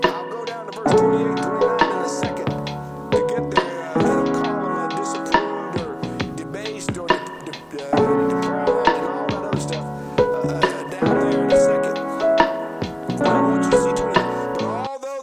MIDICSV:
0, 0, Header, 1, 5, 480
1, 0, Start_track
1, 0, Tempo, 882353
1, 498, Time_signature, 4, 2, 24, 8
1, 8089, End_track
2, 0, Start_track
2, 0, Title_t, "Upright piano"
2, 0, Program_c, 0, 0
2, 0, Note_on_c, 0, 71, 73
2, 480, Note_off_c, 0, 71, 0
2, 506, Note_on_c, 0, 69, 94
2, 854, Note_off_c, 0, 69, 0
2, 876, Note_on_c, 0, 71, 65
2, 1678, Note_off_c, 0, 71, 0
2, 1702, Note_on_c, 0, 71, 74
2, 1918, Note_off_c, 0, 71, 0
2, 4345, Note_on_c, 0, 69, 85
2, 4693, Note_off_c, 0, 69, 0
2, 4717, Note_on_c, 0, 71, 72
2, 5519, Note_off_c, 0, 71, 0
2, 5540, Note_on_c, 0, 71, 80
2, 5757, Note_off_c, 0, 71, 0
2, 6265, Note_on_c, 0, 73, 93
2, 6613, Note_off_c, 0, 73, 0
2, 6640, Note_on_c, 0, 76, 70
2, 7440, Note_off_c, 0, 76, 0
2, 7466, Note_on_c, 0, 71, 82
2, 8089, Note_off_c, 0, 71, 0
2, 8089, End_track
3, 0, Start_track
3, 0, Title_t, "Felt piano"
3, 0, Program_c, 1, 0
3, 0, Control_c, 1, 64, 127
3, 0, Note_on_c, 1, 52, 76
3, 0, Note_on_c, 1, 56, 67
3, 0, Note_on_c, 1, 59, 68
3, 0, Note_on_c, 1, 61, 79
3, 219, Note_off_c, 1, 52, 0
3, 231, Note_off_c, 1, 56, 0
3, 244, Note_off_c, 1, 59, 0
3, 257, Note_off_c, 1, 61, 0
3, 465, Note_on_c, 1, 50, 68
3, 489, Note_on_c, 1, 54, 61
3, 504, Control_c, 1, 64, 0
3, 513, Note_on_c, 1, 57, 55
3, 540, Note_on_c, 1, 61, 66
3, 583, Control_c, 1, 64, 127
3, 2140, Note_off_c, 1, 50, 0
3, 2151, Note_off_c, 1, 54, 0
3, 2151, Note_on_c, 1, 52, 73
3, 2164, Note_off_c, 1, 57, 0
3, 2174, Note_on_c, 1, 56, 68
3, 2177, Note_off_c, 1, 61, 0
3, 2185, Control_c, 1, 64, 0
3, 2201, Note_on_c, 1, 59, 64
3, 2226, Note_on_c, 1, 61, 77
3, 2293, Control_c, 1, 64, 127
3, 4063, Note_off_c, 1, 52, 0
3, 4074, Note_off_c, 1, 56, 0
3, 4088, Note_off_c, 1, 59, 0
3, 4100, Note_off_c, 1, 61, 0
3, 4312, Note_on_c, 1, 50, 63
3, 4337, Note_on_c, 1, 54, 54
3, 4344, Control_c, 1, 64, 0
3, 4362, Note_on_c, 1, 57, 57
3, 4387, Note_on_c, 1, 61, 71
3, 4425, Control_c, 1, 64, 127
3, 5983, Note_off_c, 1, 50, 0
3, 5994, Note_on_c, 1, 52, 72
3, 5996, Note_off_c, 1, 54, 0
3, 6008, Note_off_c, 1, 57, 0
3, 6020, Note_on_c, 1, 56, 78
3, 6021, Note_off_c, 1, 61, 0
3, 6024, Control_c, 1, 64, 0
3, 6044, Note_on_c, 1, 59, 66
3, 6069, Note_on_c, 1, 61, 85
3, 6120, Control_c, 1, 64, 127
3, 7184, Note_off_c, 1, 52, 0
3, 7184, Note_on_c, 1, 62, 66
3, 7197, Note_off_c, 1, 56, 0
3, 7209, Note_off_c, 1, 59, 0
3, 7210, Note_on_c, 1, 54, 67
3, 7222, Note_off_c, 1, 61, 0
3, 7225, Control_c, 1, 64, 0
3, 7236, Note_on_c, 1, 57, 65
3, 7261, Note_on_c, 1, 61, 82
3, 7320, Control_c, 1, 64, 127
3, 8089, Note_off_c, 1, 54, 0
3, 8089, Note_off_c, 1, 57, 0
3, 8089, Note_off_c, 1, 61, 0
3, 8089, Note_off_c, 1, 62, 0
3, 8089, End_track
4, 0, Start_track
4, 0, Title_t, "Fingered electric bass"
4, 0, Program_c, 2, 33
4, 0, Note_on_c, 2, 35, 82
4, 131, Note_off_c, 2, 35, 0
4, 501, Note_on_c, 2, 35, 97
4, 1331, Note_off_c, 2, 35, 0
4, 1346, Note_on_c, 2, 38, 84
4, 1753, Note_off_c, 2, 38, 0
4, 1837, Note_on_c, 2, 38, 83
4, 1924, Note_off_c, 2, 38, 0
4, 2181, Note_on_c, 2, 37, 81
4, 2584, Note_off_c, 2, 37, 0
4, 3277, Note_on_c, 2, 35, 80
4, 3972, Note_off_c, 2, 35, 0
4, 4342, Note_on_c, 2, 35, 99
4, 5172, Note_off_c, 2, 35, 0
4, 5186, Note_on_c, 2, 38, 74
4, 5593, Note_off_c, 2, 38, 0
4, 5678, Note_on_c, 2, 38, 89
4, 5765, Note_off_c, 2, 38, 0
4, 6020, Note_on_c, 2, 37, 87
4, 6424, Note_off_c, 2, 37, 0
4, 7118, Note_on_c, 2, 35, 90
4, 7205, Note_off_c, 2, 35, 0
4, 7222, Note_on_c, 2, 35, 100
4, 7422, Note_off_c, 2, 35, 0
4, 7462, Note_on_c, 2, 37, 75
4, 7663, Note_off_c, 2, 37, 0
4, 7703, Note_on_c, 2, 35, 86
4, 7903, Note_off_c, 2, 35, 0
4, 7942, Note_on_c, 2, 33, 88
4, 8089, Note_off_c, 2, 33, 0
4, 8089, End_track
5, 0, Start_track
5, 0, Title_t, "Drums"
5, 14, Note_on_c, 9, 42, 73
5, 23, Note_on_c, 9, 37, 106
5, 69, Note_off_c, 9, 42, 0
5, 77, Note_off_c, 9, 37, 0
5, 257, Note_on_c, 9, 42, 58
5, 311, Note_off_c, 9, 42, 0
5, 394, Note_on_c, 9, 42, 32
5, 449, Note_off_c, 9, 42, 0
5, 497, Note_on_c, 9, 42, 86
5, 499, Note_on_c, 9, 36, 122
5, 552, Note_off_c, 9, 42, 0
5, 554, Note_off_c, 9, 36, 0
5, 746, Note_on_c, 9, 42, 53
5, 800, Note_off_c, 9, 42, 0
5, 878, Note_on_c, 9, 42, 33
5, 933, Note_off_c, 9, 42, 0
5, 974, Note_on_c, 9, 42, 77
5, 986, Note_on_c, 9, 37, 107
5, 1029, Note_off_c, 9, 42, 0
5, 1041, Note_off_c, 9, 37, 0
5, 1214, Note_on_c, 9, 36, 86
5, 1222, Note_on_c, 9, 42, 75
5, 1268, Note_off_c, 9, 36, 0
5, 1276, Note_off_c, 9, 42, 0
5, 1344, Note_on_c, 9, 36, 101
5, 1363, Note_on_c, 9, 42, 34
5, 1398, Note_off_c, 9, 36, 0
5, 1417, Note_off_c, 9, 42, 0
5, 1451, Note_on_c, 9, 42, 83
5, 1505, Note_off_c, 9, 42, 0
5, 1699, Note_on_c, 9, 36, 93
5, 1701, Note_on_c, 9, 42, 69
5, 1753, Note_off_c, 9, 36, 0
5, 1755, Note_off_c, 9, 42, 0
5, 1935, Note_on_c, 9, 42, 75
5, 1944, Note_on_c, 9, 37, 108
5, 1990, Note_off_c, 9, 42, 0
5, 1998, Note_off_c, 9, 37, 0
5, 2177, Note_on_c, 9, 36, 93
5, 2179, Note_on_c, 9, 42, 55
5, 2232, Note_off_c, 9, 36, 0
5, 2233, Note_off_c, 9, 42, 0
5, 2318, Note_on_c, 9, 42, 32
5, 2372, Note_off_c, 9, 42, 0
5, 2417, Note_on_c, 9, 42, 84
5, 2471, Note_off_c, 9, 42, 0
5, 2667, Note_on_c, 9, 42, 50
5, 2722, Note_off_c, 9, 42, 0
5, 2799, Note_on_c, 9, 42, 34
5, 2854, Note_off_c, 9, 42, 0
5, 2894, Note_on_c, 9, 42, 75
5, 2906, Note_on_c, 9, 37, 100
5, 2949, Note_off_c, 9, 42, 0
5, 2960, Note_off_c, 9, 37, 0
5, 3133, Note_on_c, 9, 36, 82
5, 3143, Note_on_c, 9, 42, 69
5, 3188, Note_off_c, 9, 36, 0
5, 3197, Note_off_c, 9, 42, 0
5, 3282, Note_on_c, 9, 42, 31
5, 3336, Note_off_c, 9, 42, 0
5, 3370, Note_on_c, 9, 42, 78
5, 3375, Note_on_c, 9, 36, 75
5, 3424, Note_off_c, 9, 42, 0
5, 3429, Note_off_c, 9, 36, 0
5, 3620, Note_on_c, 9, 42, 72
5, 3674, Note_off_c, 9, 42, 0
5, 3746, Note_on_c, 9, 36, 88
5, 3800, Note_off_c, 9, 36, 0
5, 3854, Note_on_c, 9, 42, 75
5, 3863, Note_on_c, 9, 37, 106
5, 3909, Note_off_c, 9, 42, 0
5, 3917, Note_off_c, 9, 37, 0
5, 4097, Note_on_c, 9, 42, 55
5, 4152, Note_off_c, 9, 42, 0
5, 4235, Note_on_c, 9, 42, 33
5, 4290, Note_off_c, 9, 42, 0
5, 4336, Note_on_c, 9, 42, 86
5, 4339, Note_on_c, 9, 36, 117
5, 4391, Note_off_c, 9, 42, 0
5, 4393, Note_off_c, 9, 36, 0
5, 4585, Note_on_c, 9, 42, 52
5, 4639, Note_off_c, 9, 42, 0
5, 4717, Note_on_c, 9, 42, 35
5, 4771, Note_off_c, 9, 42, 0
5, 4814, Note_on_c, 9, 42, 79
5, 4826, Note_on_c, 9, 37, 107
5, 4869, Note_off_c, 9, 42, 0
5, 4880, Note_off_c, 9, 37, 0
5, 5053, Note_on_c, 9, 36, 91
5, 5062, Note_on_c, 9, 42, 74
5, 5108, Note_off_c, 9, 36, 0
5, 5117, Note_off_c, 9, 42, 0
5, 5184, Note_on_c, 9, 36, 94
5, 5202, Note_on_c, 9, 42, 35
5, 5238, Note_off_c, 9, 36, 0
5, 5257, Note_off_c, 9, 42, 0
5, 5291, Note_on_c, 9, 42, 79
5, 5345, Note_off_c, 9, 42, 0
5, 5539, Note_on_c, 9, 36, 88
5, 5539, Note_on_c, 9, 42, 72
5, 5593, Note_off_c, 9, 36, 0
5, 5593, Note_off_c, 9, 42, 0
5, 5776, Note_on_c, 9, 42, 69
5, 5785, Note_on_c, 9, 37, 109
5, 5831, Note_off_c, 9, 42, 0
5, 5839, Note_off_c, 9, 37, 0
5, 6018, Note_on_c, 9, 36, 91
5, 6019, Note_on_c, 9, 42, 60
5, 6072, Note_off_c, 9, 36, 0
5, 6074, Note_off_c, 9, 42, 0
5, 6157, Note_on_c, 9, 42, 35
5, 6211, Note_off_c, 9, 42, 0
5, 6258, Note_on_c, 9, 42, 84
5, 6312, Note_off_c, 9, 42, 0
5, 6505, Note_on_c, 9, 42, 51
5, 6560, Note_off_c, 9, 42, 0
5, 6637, Note_on_c, 9, 42, 33
5, 6691, Note_off_c, 9, 42, 0
5, 6734, Note_on_c, 9, 42, 71
5, 6745, Note_on_c, 9, 37, 110
5, 6788, Note_off_c, 9, 42, 0
5, 6800, Note_off_c, 9, 37, 0
5, 6974, Note_on_c, 9, 36, 84
5, 6983, Note_on_c, 9, 42, 70
5, 7028, Note_off_c, 9, 36, 0
5, 7038, Note_off_c, 9, 42, 0
5, 7125, Note_on_c, 9, 42, 35
5, 7180, Note_off_c, 9, 42, 0
5, 7210, Note_on_c, 9, 42, 79
5, 7265, Note_off_c, 9, 42, 0
5, 7461, Note_on_c, 9, 42, 70
5, 7515, Note_off_c, 9, 42, 0
5, 7600, Note_on_c, 9, 42, 32
5, 7654, Note_off_c, 9, 42, 0
5, 7695, Note_on_c, 9, 42, 70
5, 7704, Note_on_c, 9, 37, 113
5, 7749, Note_off_c, 9, 42, 0
5, 7758, Note_off_c, 9, 37, 0
5, 7938, Note_on_c, 9, 42, 55
5, 7993, Note_off_c, 9, 42, 0
5, 8089, End_track
0, 0, End_of_file